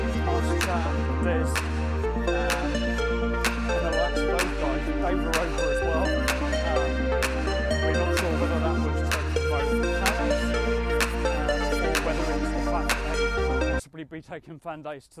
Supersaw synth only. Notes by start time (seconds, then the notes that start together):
Already playing: A#3 D#4 G4 C5
2.03 F4 D5 A5
3.92 D4 G4
5.81 A#3 D#4 C5
7.70 C5
9.59 A#3 D4 F4 A#4
11.49 G3 A#3
13.37 C4 D#4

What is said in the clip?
Mice Chat, the Diz, um, and the likes of those guys, they were over as well. Um, we're not sure whether that was to promote Paris um, or whether it's the fact that they will possibly be taking fan days to